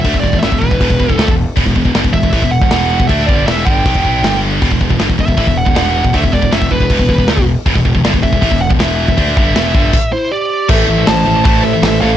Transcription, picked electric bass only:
\new Staff \with { instrumentName = "Picked electric bass" } { \clef bass \time 4/4 \key e \minor \tempo 4 = 158 d,16 e,,16 e,,16 e,,16 fis,,16 e,,16 e,,16 e,,16 e,,16 e,,16 e,,16 e,,16 d,16 e,,8 r16 | e,,16 e,,16 e,,16 e,,16 g,,16 e,,16 e,,16 e,,16 a,,16 e,,8 e,,16 e,,8. e,,16 | d,8 g,,8 e,,8 g,,8 b,,16 e,,16 b,,8 g,,4 | e,,16 e,,16 e,,16 e,,16 g,,16 e,,16 e,,16 e,,16 a,,16 e,,8 e,,16 e,,8. e,,16 |
d,16 e,,16 e,,16 e,,16 fis,,16 e,,16 e,,16 e,,16 e,,16 e,,16 e,,16 e,,16 d,16 e,,8 r16 | e,,16 e,,16 e,,16 e,,16 g,,16 e,,16 e,,16 e,,16 a,,16 e,,8 e,,16 e,,8. e,,16 | d,8 g,,8 e,,8 g,,8 r2 | \key a \minor a,,8 a,,8 a,,8 a,,8 a,,4 a,,8 a,,8 | }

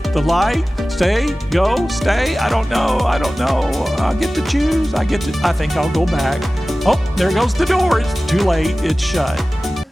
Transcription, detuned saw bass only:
\new Staff \with { instrumentName = "Detuned saw bass" } { \clef bass \time 4/4 \key d \phrygian \tempo 4 = 122 r16 g,,16 g,,16 g,,16 r16 d,,16 d,,16 d,,16 r16 g,,16 g,,16 g,,16 r16 a,,16 a,,16 a,,16 | r16 d,16 d,16 d,16 r16 a,,16 a,,16 a,,16 r16 d,16 d,16 d,16 r16 d,16 d,16 d,16 | r16 d,16 d,16 d,16 r16 c,16 c,16 c,16 r16 d,16 d,16 d,16 r16 d,16 d,16 d,16 | r16 d,16 d,16 d,16 r16 a,,16 a,,16 a,,16 r16 d,16 d,16 d,16 r16 d,16 d,16 d,16 |
r16 d,16 d,16 d,16 r16 c,16 c,16 c,16 r16 d,16 d,16 d,16 r16 ees,16 ees,16 ees,16 | }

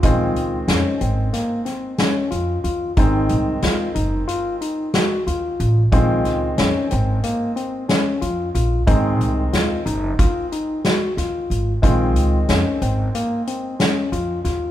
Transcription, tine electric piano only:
\new Staff \with { instrumentName = "Tine electric piano" } { \time 9/8 \key bes \minor \tempo 4. = 61 f'4 des'8 c'8 bes8 c'8 des'8 f'8 f'8 | ees'4 f'8 ees'8 f'8 ees'8 ges'8 f'4 | f'4 des'8 c'8 bes8 c'8 des'8 f'8 f'8 | ees'4 f'8 ees'8 f'8 ees'8 ges'8 f'4 |
f'4 des'8 c'8 bes8 c'8 des'8 f'8 f'8 | }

